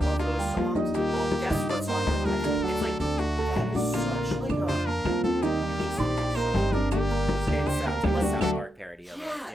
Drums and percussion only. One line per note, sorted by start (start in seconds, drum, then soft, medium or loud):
0.01 high bongo soft
0.01 high conga soft
0.01 maracas medium
0.19 high bongo medium
0.19 high conga soft
0.19 maracas medium
0.38 high bongo soft
0.38 high conga soft
0.38 maracas soft
0.57 high bongo medium
0.57 low bongo medium
0.57 high conga medium
0.57 maracas soft
0.75 high bongo soft
0.75 high conga medium
0.75 maracas medium
0.94 high bongo medium
0.94 high conga soft
0.94 maracas medium
1.13 high conga soft
1.13 maracas soft
1.32 high bongo medium
1.32 high conga loud
1.32 maracas soft
1.50 high conga medium
1.50 low conga medium
1.50 maracas medium
1.69 high bongo medium
1.69 high conga soft
1.69 maracas medium
1.88 high conga soft
1.88 maracas soft
2.07 high bongo medium
2.07 low bongo medium
2.07 high conga medium
2.07 maracas soft
2.25 high conga loud
2.25 maracas medium
2.44 high bongo medium
2.44 high conga soft
2.44 maracas loud
2.63 high conga soft
2.63 maracas soft
2.81 high bongo medium
2.81 high conga medium
2.81 maracas soft
3.00 high bongo soft
3.00 high conga soft
3.00 maracas medium
3.18 high bongo medium
3.18 high conga soft
3.18 maracas medium
3.37 high bongo soft
3.37 high conga soft
3.37 maracas soft
3.56 high bongo medium
3.56 low bongo medium
3.56 high conga medium
3.56 maracas soft
3.75 high bongo soft
3.75 high conga medium
3.75 maracas medium
3.93 high bongo medium
3.93 high conga soft
3.93 claves medium
3.93 maracas medium
4.12 high conga soft
4.12 maracas soft
4.31 high bongo medium
4.31 high conga medium
4.31 maracas soft
4.49 high conga medium
4.49 low conga medium
4.49 claves medium
4.49 maracas medium
4.68 high bongo medium
4.68 high conga soft
4.68 low conga medium
4.68 maracas medium
4.87 high conga soft
4.87 maracas soft
5.05 high bongo medium
5.05 low bongo medium
5.05 high conga medium
5.05 claves medium
5.05 maracas soft
5.24 high conga medium
5.24 maracas medium
5.43 high bongo medium
5.43 high conga soft
5.43 maracas loud
5.61 high conga soft
5.61 maracas soft
5.80 high bongo medium
5.80 high conga medium
5.80 claves medium
5.80 maracas soft
5.99 high bongo soft
5.99 high conga soft
5.99 maracas medium
6.17 high bongo medium
6.17 high conga soft
6.17 maracas medium
6.35 high bongo soft
6.35 high conga soft
6.35 claves medium
6.35 maracas soft
6.54 high bongo medium
6.54 low bongo medium
6.54 high conga medium
6.54 maracas soft
6.72 high bongo soft
6.72 high conga medium
6.72 maracas medium
6.91 high bongo medium
6.91 high conga soft
6.91 claves medium
6.91 maracas loud
7.10 high conga soft
7.10 maracas soft
7.29 high bongo medium
7.29 high conga loud
7.29 maracas soft
7.47 high conga loud
7.47 low conga medium
7.47 claves medium
7.47 maracas medium
7.66 high bongo medium
7.66 high conga soft
7.66 low conga medium
7.66 maracas medium
7.85 high conga soft
7.85 maracas soft
8.03 high bongo medium
8.03 low bongo medium
8.03 high conga medium
8.03 claves medium
8.03 maracas soft
8.22 high conga medium
8.22 maracas medium
8.41 low bongo loud
8.41 high conga medium
8.41 claves loud
8.41 maracas loud